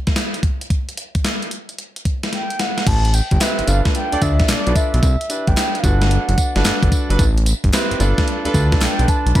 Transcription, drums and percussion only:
0.07 kick, snare, closed hi-hat
0.16 snare, clap, closed hi-hat
0.34 closed hi-hat
0.43 kick, closed hi-hat
0.61 closed hi-hat
0.70 kick, closed hi-hat
0.89 closed hi-hat
0.97 closed hi-hat
1.15 kick, closed hi-hat
1.24 snare, clap, closed hi-hat
1.42 closed hi-hat
1.51 closed hi-hat
1.69 closed hi-hat
1.78 closed hi-hat
1.96 closed hi-hat
2.05 kick, closed hi-hat
2.23 snare, closed hi-hat
2.33 snare, closed hi-hat
2.50 closed hi-hat
2.59 snare, closed hi-hat
2.78 snare, closed hi-hat
2.87 kick, closed hi-hat, crash, tambourine
3.05 closed hi-hat
3.14 closed hi-hat, tambourine
3.31 kick, closed hi-hat
3.41 snare, clap, closed hi-hat, tambourine
3.59 closed hi-hat
3.67 closed hi-hat, tambourine
3.85 kick, snare, closed hi-hat
3.95 closed hi-hat
4.12 closed hi-hat
4.22 kick, closed hi-hat, tambourine
4.39 kick, snare, closed hi-hat
4.49 snare, clap, closed hi-hat, tambourine
4.67 closed hi-hat
4.75 kick, closed hi-hat, tambourine
4.94 closed hi-hat
5.03 kick, closed hi-hat, tambourine
5.21 closed hi-hat
5.30 closed hi-hat, tambourine
5.47 kick, closed hi-hat
5.57 snare, clap, closed hi-hat, tambourine
5.75 closed hi-hat
5.84 kick, closed hi-hat, tambourine
6.01 snare, closed hi-hat
6.11 closed hi-hat
6.29 closed hi-hat
6.38 kick, closed hi-hat, tambourine
6.56 snare, closed hi-hat
6.65 snare, clap, closed hi-hat, tambourine
6.83 kick, closed hi-hat
6.92 kick, closed hi-hat, tambourine
7.10 closed hi-hat
7.19 kick, closed hi-hat, tambourine
7.38 closed hi-hat
7.46 closed hi-hat, tambourine
7.64 kick, closed hi-hat
7.73 snare, clap, closed hi-hat, tambourine
7.75 clap
7.91 closed hi-hat
8.00 closed hi-hat, tambourine
8.18 kick, snare, closed hi-hat
8.28 closed hi-hat
8.45 closed hi-hat
8.54 kick, closed hi-hat, tambourine
8.72 kick, snare, closed hi-hat
8.81 snare, clap, closed hi-hat, tambourine
8.99 closed hi-hat
9.08 kick, closed hi-hat, tambourine
9.27 closed hi-hat
9.35 kick, closed hi-hat, tambourine

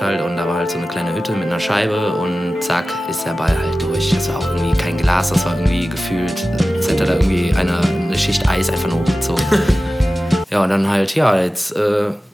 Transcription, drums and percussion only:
3.48 kick, closed hi-hat
3.80 closed hi-hat
3.94 closed hi-hat
4.10 snare, closed hi-hat
4.27 snare
4.41 closed hi-hat
4.58 closed hi-hat
4.73 kick, closed hi-hat
5.04 kick, closed hi-hat
5.20 closed hi-hat
5.34 snare, closed hi-hat
5.66 kick, closed hi-hat
5.82 closed hi-hat
5.97 closed hi-hat
6.28 closed hi-hat
6.43 closed hi-hat
6.58 snare, closed hi-hat
6.88 closed hi-hat
7.05 closed hi-hat
7.21 kick, closed hi-hat
7.37 closed hi-hat
7.52 kick, closed hi-hat
7.68 closed hi-hat
7.82 snare, closed hi-hat
8.14 closed hi-hat
8.29 closed hi-hat
8.44 kick, closed hi-hat
8.62 closed hi-hat
8.76 closed hi-hat
8.90 closed hi-hat
9.06 snare, closed hi-hat
9.37 closed hi-hat
9.53 closed hi-hat
9.69 kick, closed hi-hat
10.00 kick, closed hi-hat
10.16 closed hi-hat
10.31 snare, closed hi-hat

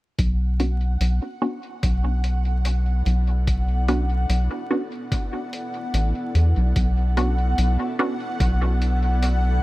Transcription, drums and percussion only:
0.19 kick, closed hi-hat
0.60 closed hi-hat
1.01 closed hi-hat
1.83 kick, closed hi-hat
2.24 closed hi-hat
2.65 closed hi-hat
3.06 closed hi-hat
3.47 kick, closed hi-hat
3.88 closed hi-hat
4.30 closed hi-hat
5.12 kick, closed hi-hat
5.53 closed hi-hat
5.94 closed hi-hat
6.35 closed hi-hat
6.76 kick, closed hi-hat
7.17 closed hi-hat
7.58 closed hi-hat
8.40 kick, closed hi-hat
8.82 closed hi-hat
9.23 closed hi-hat

